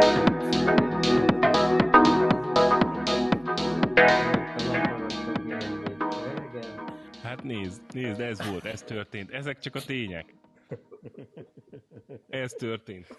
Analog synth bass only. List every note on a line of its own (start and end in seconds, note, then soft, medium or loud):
0.02 0.20 C#2 medium
0.53 0.70 C#2 medium
0.92 1.00 C#2 medium
1.03 1.21 C#2 loud
1.54 1.72 C#2 medium
2.05 2.23 C#2 medium
2.56 2.74 C#2 medium
2.95 3.03 C#2 loud
3.07 3.25 C#2 loud
3.58 3.76 C#2 medium
4.08 4.26 C#2 medium
4.59 4.77 C#2 medium
4.99 5.06 C#2 medium
5.10 5.28 C#2 medium
5.61 5.79 C#2 medium
6.12 6.30 C#2 medium
6.63 6.81 C#2 medium
7.02 7.10 C#2 medium
7.13 7.31 C#2 loud
7.64 7.82 C#2 medium
8.15 8.33 C#2 medium
8.66 8.84 C#2 medium
9.06 9.13 C#2 medium
9.17 9.35 C#2 medium
9.68 9.86 C#2 medium
10.19 10.37 B1 medium
10.69 10.87 C#2 medium